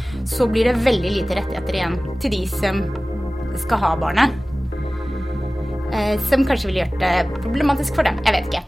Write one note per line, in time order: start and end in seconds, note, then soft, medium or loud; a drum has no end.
0.04 2.22 C2 medium
0.32 1.94 D#4 medium
0.32 1.94 G4 medium
0.32 1.94 A#4 medium
0.32 1.94 C5 loud
0.75 cross-stick soft
1.57 cross-stick soft
1.97 2.13 D#4 medium
1.97 2.13 G4 medium
1.97 2.13 A#4 medium
1.97 2.13 C5 medium
2.25 4.42 C2 medium
2.52 4.14 D#4 medium
2.52 4.14 F4 medium
2.52 4.14 G#4 medium
2.52 4.14 C5 loud
2.95 cross-stick soft
3.78 cross-stick soft
4.17 4.33 D#4 medium
4.17 4.33 F4 medium
4.17 4.33 G#4 medium
4.17 4.33 C5 medium
4.44 6.62 C2 medium
4.72 6.34 D#4 medium
4.72 6.34 F4 medium
4.72 6.34 G#4 medium
4.72 6.34 C5 loud
5.98 cross-stick soft
6.37 6.53 D#4 medium
6.37 6.53 F4 medium
6.37 6.53 G#4 medium
6.37 6.53 C5 medium
6.65 8.59 C2 medium
6.92 8.55 D4 medium
6.92 8.55 G#4 medium
6.92 8.54 A#4 medium
6.92 8.55 C5 loud
7.35 cross-stick soft
8.18 cross-stick medium